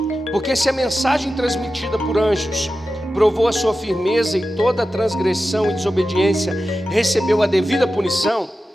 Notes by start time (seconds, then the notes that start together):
Already playing: D#2 D#4 A#5
0.10 D#5
0.27 A#4
0.44 C#5
0.61 A#5
0.79 C5 C#5
0.97 C4
1.31 C#4
1.48 A#4 F#5
1.83 C5 C6
2.00 D#4 A#5
2.17 D#5
2.36 A#4
2.52 C#5
2.69 A#5
2.86 C5 C#5
3.03 C4
3.38 C#4
3.55 A#4 F#5
3.90 C5 C6
4.07 F#2 D#4 A#5
4.26 D#5
4.43 A#4
4.60 C#5
4.78 A#5
4.94 C5 C#5
5.11 C4 A#5
5.46 C#4
5.64 A#4 F#5
5.99 C5 C6
6.15 D#4 A#5
6.34 D#5
6.51 A#4
6.69 C#5
6.86 A#5
7.03 C5 C#5
7.20 C4 A#5
7.54 C#4
7.73 A#4 F#5
8.06 C5 C6
8.23 D#2 D#4 A#5